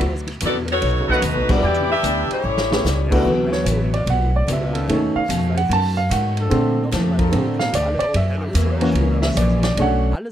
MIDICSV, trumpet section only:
0, 0, Header, 1, 2, 480
1, 0, Start_track
1, 0, Key_signature, 2, "major"
1, 0, Tempo, 406504
1, 20, Time_signature, 4, 2, 24, 8
1, 11996, End_track
2, 0, Start_track
2, 0, Title_t, "Trumpet section"
2, 0, Program_c, 0, 61
2, 1275, Note_on_c, 0, 63, 91
2, 1276, Note_on_c, 0, 69, 84
2, 1278, Note_on_c, 0, 78, 95
2, 1280, Note_on_c, 0, 71, 87
2, 1392, Note_off_c, 0, 63, 0
2, 1393, Note_off_c, 0, 69, 0
2, 1394, Note_off_c, 0, 78, 0
2, 1395, Note_off_c, 0, 71, 0
2, 1926, Note_on_c, 0, 64, 81
2, 1927, Note_on_c, 0, 79, 89
2, 1930, Note_on_c, 0, 71, 74
2, 1930, Note_on_c, 0, 74, 73
2, 2888, Note_off_c, 0, 64, 0
2, 2888, Note_off_c, 0, 79, 0
2, 2890, Note_off_c, 0, 71, 0
2, 2890, Note_off_c, 0, 74, 0
2, 11996, End_track
0, 0, End_of_file